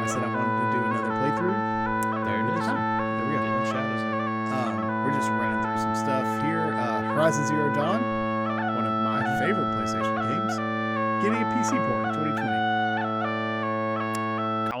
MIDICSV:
0, 0, Header, 1, 2, 480
1, 0, Start_track
1, 0, Key_signature, 3, "major"
1, 0, Tempo, 759494
1, 216, Time_signature, 3, 2, 24, 8
1, 9297, End_track
2, 0, Start_track
2, 0, Title_t, "Bagpipes"
2, 0, Program_c, 0, 109
2, 0, Note_on_c, 0, 45, 89
2, 0, Note_on_c, 0, 57, 89
2, 0, Note_on_c, 0, 73, 100
2, 71, Note_off_c, 0, 73, 0
2, 71, Note_on_c, 0, 76, 82
2, 98, Note_off_c, 0, 76, 0
2, 98, Note_on_c, 0, 73, 82
2, 217, Note_off_c, 0, 73, 0
2, 217, Note_on_c, 0, 71, 100
2, 576, Note_off_c, 0, 71, 0
2, 576, Note_on_c, 0, 73, 83
2, 652, Note_off_c, 0, 73, 0
2, 652, Note_on_c, 0, 71, 66
2, 697, Note_off_c, 0, 71, 0
2, 697, Note_on_c, 0, 69, 96
2, 867, Note_off_c, 0, 69, 0
2, 867, Note_on_c, 0, 73, 62
2, 889, Note_off_c, 0, 73, 0
2, 889, Note_on_c, 0, 71, 62
2, 938, Note_off_c, 0, 71, 0
2, 938, Note_on_c, 0, 69, 81
2, 1178, Note_off_c, 0, 69, 0
2, 1178, Note_on_c, 0, 71, 96
2, 1343, Note_off_c, 0, 71, 0
2, 1343, Note_on_c, 0, 76, 61
2, 1368, Note_off_c, 0, 76, 0
2, 1368, Note_on_c, 0, 73, 61
2, 1406, Note_off_c, 0, 73, 0
2, 1406, Note_on_c, 0, 71, 77
2, 1618, Note_off_c, 0, 71, 0
2, 1618, Note_on_c, 0, 73, 88
2, 1646, Note_off_c, 0, 73, 0
2, 1646, Note_on_c, 0, 69, 88
2, 1694, Note_off_c, 0, 69, 0
2, 1694, Note_on_c, 0, 71, 73
2, 1743, Note_off_c, 0, 71, 0
2, 1743, Note_on_c, 0, 69, 86
2, 1891, Note_off_c, 0, 69, 0
2, 1891, Note_on_c, 0, 73, 99
2, 2346, Note_off_c, 0, 73, 0
2, 2346, Note_on_c, 0, 76, 93
2, 2370, Note_off_c, 0, 76, 0
2, 2370, Note_on_c, 0, 74, 93
2, 2609, Note_off_c, 0, 74, 0
2, 2609, Note_on_c, 0, 73, 95
2, 2650, Note_off_c, 0, 73, 0
2, 2650, Note_on_c, 0, 74, 79
2, 2698, Note_off_c, 0, 74, 0
2, 2698, Note_on_c, 0, 73, 93
2, 2948, Note_off_c, 0, 73, 0
2, 2948, Note_on_c, 0, 76, 79
2, 2972, Note_off_c, 0, 76, 0
2, 2972, Note_on_c, 0, 73, 79
2, 3022, Note_off_c, 0, 73, 0
2, 3022, Note_on_c, 0, 76, 57
2, 3050, Note_off_c, 0, 76, 0
2, 3050, Note_on_c, 0, 73, 57
2, 3089, Note_off_c, 0, 73, 0
2, 3089, Note_on_c, 0, 71, 92
2, 3568, Note_off_c, 0, 71, 0
2, 3568, Note_on_c, 0, 69, 74
2, 4488, Note_off_c, 0, 69, 0
2, 4488, Note_on_c, 0, 73, 68
2, 4534, Note_off_c, 0, 73, 0
2, 4534, Note_on_c, 0, 71, 96
2, 4941, Note_off_c, 0, 71, 0
2, 4941, Note_on_c, 0, 76, 76
2, 4966, Note_off_c, 0, 76, 0
2, 4966, Note_on_c, 0, 74, 76
2, 5011, Note_off_c, 0, 74, 0
2, 5011, Note_on_c, 0, 73, 91
2, 5348, Note_off_c, 0, 73, 0
2, 5348, Note_on_c, 0, 76, 88
2, 5371, Note_off_c, 0, 76, 0
2, 5371, Note_on_c, 0, 74, 88
2, 5426, Note_off_c, 0, 74, 0
2, 5426, Note_on_c, 0, 81, 78
2, 5449, Note_off_c, 0, 81, 0
2, 5449, Note_on_c, 0, 78, 78
2, 5489, Note_off_c, 0, 78, 0
2, 5489, Note_on_c, 0, 76, 102
2, 5821, Note_off_c, 0, 76, 0
2, 5821, Note_on_c, 0, 81, 87
2, 5849, Note_off_c, 0, 81, 0
2, 5849, Note_on_c, 0, 78, 87
2, 5969, Note_off_c, 0, 78, 0
2, 5969, Note_on_c, 0, 76, 108
2, 6325, Note_off_c, 0, 76, 0
2, 6325, Note_on_c, 0, 73, 92
2, 6427, Note_off_c, 0, 73, 0
2, 6427, Note_on_c, 0, 78, 105
2, 6449, Note_off_c, 0, 78, 0
2, 6449, Note_on_c, 0, 76, 105
2, 6629, Note_off_c, 0, 76, 0
2, 6629, Note_on_c, 0, 78, 73
2, 6649, Note_off_c, 0, 78, 0
2, 6649, Note_on_c, 0, 76, 73
2, 6688, Note_off_c, 0, 76, 0
2, 6688, Note_on_c, 0, 74, 93
2, 6928, Note_off_c, 0, 74, 0
2, 6928, Note_on_c, 0, 73, 94
2, 7143, Note_off_c, 0, 73, 0
2, 7143, Note_on_c, 0, 76, 84
2, 7168, Note_off_c, 0, 76, 0
2, 7168, Note_on_c, 0, 69, 84
2, 7387, Note_off_c, 0, 69, 0
2, 7387, Note_on_c, 0, 76, 104
2, 7409, Note_off_c, 0, 76, 0
2, 7409, Note_on_c, 0, 73, 104
2, 7611, Note_off_c, 0, 73, 0
2, 7611, Note_on_c, 0, 78, 75
2, 7647, Note_off_c, 0, 78, 0
2, 7647, Note_on_c, 0, 76, 94
2, 7821, Note_off_c, 0, 76, 0
2, 7821, Note_on_c, 0, 81, 83
2, 7843, Note_off_c, 0, 81, 0
2, 7843, Note_on_c, 0, 79, 83
2, 7887, Note_off_c, 0, 79, 0
2, 7887, Note_on_c, 0, 78, 113
2, 8199, Note_off_c, 0, 78, 0
2, 8199, Note_on_c, 0, 81, 70
2, 8224, Note_off_c, 0, 81, 0
2, 8224, Note_on_c, 0, 78, 70
2, 8245, Note_off_c, 0, 78, 0
2, 8245, Note_on_c, 0, 76, 82
2, 8351, Note_off_c, 0, 76, 0
2, 8351, Note_on_c, 0, 78, 100
2, 8372, Note_off_c, 0, 78, 0
2, 8372, Note_on_c, 0, 74, 100
2, 8613, Note_off_c, 0, 74, 0
2, 8613, Note_on_c, 0, 73, 86
2, 8825, Note_off_c, 0, 73, 0
2, 8825, Note_on_c, 0, 76, 100
2, 8850, Note_off_c, 0, 76, 0
2, 8850, Note_on_c, 0, 73, 100
2, 9090, Note_off_c, 0, 73, 0
2, 9090, Note_on_c, 0, 76, 95
2, 9293, Note_off_c, 0, 76, 0
2, 9297, Note_off_c, 0, 45, 0
2, 9297, Note_off_c, 0, 57, 0
2, 9297, End_track
0, 0, End_of_file